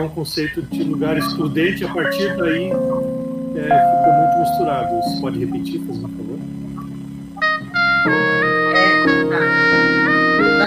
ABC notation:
X:1
M:4/4
L:1/16
Q:"Swing 16ths" 1/4=90
K:Db
V:1 name="Muted trumpet"
z16 | z16 | z12 e2 f2 | d2 e2 e2 d2 B4 e2 f2 |]
V:2 name="Tine electric piano"
z12 d4 | c6 f2 f6 z2 | z16 | [C,F,E=AB]6 [F,DEB]4 [F,CEB]4 [_A,DE_AB]2 |]
V:3 name="Tine electric piano" clef=bass
z4 [F,A,D]6 z6 | [E,F,B,C]12- [E,F,B,C]2 [F,A,D]2- | [F,A,D]4 z12 | z16 |]
V:4 name="Fretless electric bass" clef=bass
E,,2 z B,,, z2 D,,4- D,, z2 C,, C,,2 | D,,3 z3 D,, D,3 E,,3 z E,,2- | E,,2 z B,,, z2 D,,4- D,, z2 C,, C,,2 | D,,3 z3 D,, D,3 D,,3 z E,,2 |]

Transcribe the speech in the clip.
um conceito de lugar excludente, a partir daí é, ficou muito misturado. Você pode repetir, um favor? Na